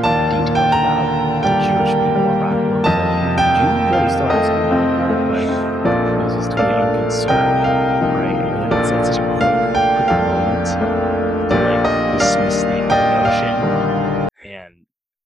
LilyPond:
<<
  \new Staff \with { instrumentName = "Grand piano" } { \time 4/4 \key bes \major \tempo 4 = 85 << { a''8. g''16 bes''4 g''4. r8 | a''8. g''8. f''8 ees''4. r8 | d''4 f''4 g''8 f''4 r8 | d''4 f''8 g''8 f''4. r8 |
d''8 ees''8 f''4 g''8 f''4 r8 | } \\ { d''2 d''2 | ees''2 a'2 | <f' a'>4 <a' d''>4 <bes' ees''>8 bes'4. | <f' a'>2 <a' d''>2 |
g'4 d''4 <d'' ees''>8 d''4. | } >> }
  \new Staff \with { instrumentName = "Grand piano" } { \clef bass \time 4/4 \key bes \major ees,8 bes,8 d4 g8 bes8 g8 bes8 | f,8 c8 ees4 a8 c'8 a8 c'8 | <bes,, bes,>4 <a bes d'>4 <c, c>4 <f bes ees'>4 | <bes,, bes,>4 <a bes d'>4 f,4 <a bes d'>4 |
<bes,, bes,>4 <ees g d'>4 bes,4 <d ees g>4 | }
>>